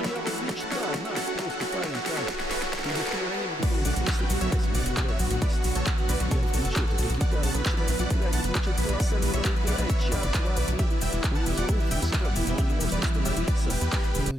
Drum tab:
CC |--------------------------------|--------------------------------|x-------------------------------|--------------------------------|
HH |x-x-o-x-x-x-o-x-x-x-o-x-x-x-o-x-|x-x-o-x-x-x-o-x-x-x-o-x---------|x---o-x-x---o-x-x---o-x-x---o-x-|x---o-x-x---o-x-x---o-x-x---o-x-|
SH |--------------------------------|--------------------------------|x-x-x-x-x-x-x-x-x-x-x-x-x-x-x-x-|x-x-x-x-x-x-x-x-x-x-x-x-x-x-x-x-|
CP |--------------------------------|--------------------------------|--------x---------------x-------|--------x---------------x-------|
SD |o---o---o---o---o---o---o---o---|o-o-o-o-o-o-o-o-oooooooo--------|--------------------------------|--------------------------------|
BD |o-------o-------o-------o-------|o-------o-------o---------------|o-------o-------o-------o-------|o-------o-------o-------o-------|

CC |--------------------------------|--------------------------------|--------------------------------|--------------------------------|
HH |x---o-x-x---o-x-x---o-x-x---o-x-|x---o-x-x---o-x-x---o-x-x---o-x-|x---o-x-x---o-x-x---o-x-x---o-x-|x---o-x-x---o-x-x---o-x-x---o-x-|
SH |x-x-x-x-x-x-x-x-x-x-x-x-x-x-x-x-|x-x-x-x-x-x-x-x-x-x-x-x-x-x-x-x-|x-x-x-x-x-x-x-x-x-x-x-x-x-x-x-x-|x-x-x-x-x-x-x-x-x-x-x-x-x-x-x-x-|
CP |--------x---------------x-------|--------x---------------x-------|--------x---------------x-------|--------x---------------x-------|
SD |--------------------------------|--------------------------------|--------------------------------|--------------------------------|
BD |o-------o-------o-------o-------|o-------o-------o---o---o-------|o-------o-------o-------o-------|o-------o-------o-------o-------|